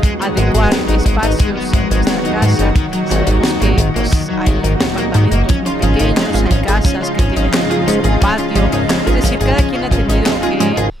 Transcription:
Already playing: G#3
0.03 D#3 F#3 G#3 B3 F#4, kick, closed hi-hat
0.20 B3, closed hi-hat
0.37 G#1 G#3, closed hi-hat
0.55 G#1 G#3, closed hi-hat
0.72 G#3, snare, closed hi-hat
0.88 G#1 D#4, closed hi-hat
1.06 G#1 G#3, kick, closed hi-hat
1.23 G#1 D#4, closed hi-hat
1.39 G#3, kick, closed hi-hat
1.57 B3
1.73 G#1 G#3, kick, closed hi-hat
1.91 G#1 G#3, closed hi-hat
2.07 G#3, snare, closed hi-hat
2.25 D#4, closed hi-hat
2.42 G#2 G#3, closed hi-hat
2.59 F#1 D#4, closed hi-hat
2.76 A#2 D#3 D#4, kick, closed hi-hat
2.93 F#3, closed hi-hat
3.10 G#1 D#3, closed hi-hat
3.27 G#1 D#3, closed hi-hat
3.44 D#3, snare, closed hi-hat
3.61 G#1 A#3, closed hi-hat
3.78 G#1 D#3, kick, closed hi-hat
3.96 G#1 A#3, closed hi-hat
4.12 D#3, kick, closed hi-hat
4.30 F#3
4.46 G#1 D#3, kick, closed hi-hat
4.64 G#1 D#3, closed hi-hat
4.81 D#3, snare, closed hi-hat
4.98 A#3, closed hi-hat
5.14 G#2 D#3, closed hi-hat
5.32 F#1 A#3, closed hi-hat
5.49 C#3 F3 G#3 C#4 F4, kick, closed hi-hat
5.66 C#4 F4, closed hi-hat
5.82 G#1 F3 C#4, closed hi-hat
5.99 G#1 C#4 D#4, closed hi-hat
6.17 F3 C#4, snare, clap, closed hi-hat
6.34 G#1 F4 G#4, closed hi-hat
6.51 G#1 F3 C#4, kick, closed hi-hat
6.68 G#1 G#4, closed hi-hat
6.85 F3 C#4, kick, closed hi-hat
7.02 C#4 F4
7.19 G#1 F3 C#4, kick, closed hi-hat
7.36 G#1 C#4 D#4, closed hi-hat
7.53 F3 C#4, snare, clap, closed hi-hat
7.70 F4 G#4, closed hi-hat
7.87 G#2 F3 C#4, closed hi-hat
8.04 G#1 G#4, closed hi-hat
8.21 F3 C#4, kick, closed hi-hat
8.38 C#4 F4, closed hi-hat
8.55 G#1 F3 C#4, closed hi-hat
8.72 G#1 C#4 D#4, closed hi-hat
8.90 F3 C#4, snare, clap, closed hi-hat
9.07 G#1 F4 G#4, closed hi-hat
9.24 G#1 F3 C#4, kick, closed hi-hat
9.41 G#1 G#4, closed hi-hat
9.58 F3 C#4, kick, closed hi-hat
9.75 C#4 F4
9.91 G#1 F3 C#4, kick, closed hi-hat
10.09 G#1 C#4 D#4, closed hi-hat
10.26 F3 C#4, snare, clap, closed hi-hat
10.43 F4 G#4, closed hi-hat
10.60 G#2 F3 C#4, closed hi-hat
10.77 G#1 G#4, closed hi-hat

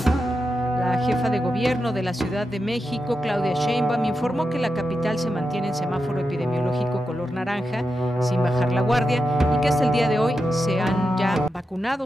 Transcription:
Already playing: B2
0.04 B3, frame drum
0.13 C#4
0.19 B3
1.12 frame drum
1.65 frame drum
2.21 frame drum
2.75 D3
3.25 B2
4.23 F#3
4.33 E3
5.37 D3
5.90 C#3
6.32 C#3
6.42 B2
7.44 B2
8.92 D3
9.40 frame drum
10.38 E3, frame drum
10.79 G#3
10.87 F#3, frame drum
11.36 D3, frame drum

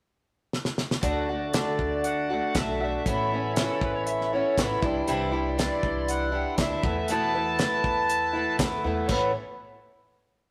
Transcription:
0.53 snare
0.65 snare
0.78 snare
0.91 snare
1.01 D2 D3 A3 D4 F#4 D5 A5, kick, closed hi-hat
1.29 A3 D4 F#4
1.52 D3 A3 D4 F#4 D5, snare, closed hi-hat
1.79 D2, kick
2.04 F#5, closed hi-hat
2.30 A3 D4 F#4
2.55 B1 D3 A3 D4 F#4 E5, kick, snare, closed hi-hat
2.80 A3 D4 F#4 E5
3.05 A1 A2 E3 B3 C#4 E4 A4 C#5 B5, kick, closed hi-hat
3.32 B3 C#4 E4
3.56 E3 B3 C#4 E4 F#4, snare, closed hi-hat
3.70 A4
3.81 A1 B4, kick
3.94 C#5
4.07 E5, closed hi-hat
4.21 snare
4.33 B3 C#4 E4 C#5
4.58 A1 E3 B3 C#4 E4, kick, snare, closed hi-hat
4.82 C2 G3 D4 E4 D5 C6, kick
5.07 C2 C3 E3 G3 D4 E4, closed hi-hat
5.32 G3 D4 E4
5.58 E3 G3 D4 E4 D5, snare, closed hi-hat
5.83 C2, kick
6.08 F#5, closed hi-hat
6.31 G3 D4 E4
6.57 D2 E3 G3 D4 E4 E5, kick, snare, closed hi-hat
6.83 E2 A3 B3 E4 B4 A5, kick
6.87 E3
7.08 E2 B2 E3 A3 B3 E4 A5, closed hi-hat
7.34 E3 A3 B3 E4
7.59 E3 A3 B3 E4, snare, closed hi-hat
7.84 E2, kick
8.09 closed hi-hat
8.33 E3 A3 B3 E4
8.57 E2 E3 A3 B3 E4, kick, snare, closed hi-hat
8.84 E2 E3 A3 B3 E4
9.08 A1 A2 E3 B3 A4 B4 C#5, kick, crash
9.12 C#4 E4

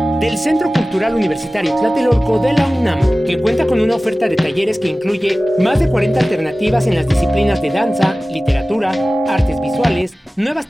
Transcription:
Already playing: D#2 D#4 C#5 F5 G#5
0.28 shaker
0.74 snare, closed hi-hat
1.22 closed hi-hat, shaker
1.63 D#4 C#5, closed hi-hat
1.67 F5 A#5
2.11 A#1, kick, shaker
2.57 F2, snare, closed hi-hat
2.99 D#2 F#4 G#4, kick, shaker
3.06 C5
3.47 closed hi-hat
3.91 shaker
4.37 snare, closed hi-hat
4.85 closed hi-hat, shaker
5.26 F#4 G#4, closed hi-hat
5.33 D5
5.40 D#5
5.74 C2, kick, shaker
6.20 snare, closed hi-hat
6.66 C2, shaker
7.08 C#2 C#4 C5, kick, closed hi-hat
7.13 D#5 F5
7.55 shaker
8.02 snare, closed hi-hat
8.48 kick, closed hi-hat, shaker
8.90 C#4 C5, closed hi-hat
8.95 D#5 G5
9.03 G#5
9.38 D#2, kick, closed hi-hat, shaker
9.84 D#2, snare, closed hi-hat

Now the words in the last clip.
del Centro Cultural Universitario Tlatelolco de la UNAM, que cuenta con una oferta de talleres que incluye más de 40 alternativas en las disciplinas de danza, literatura, artes visuales, nuevas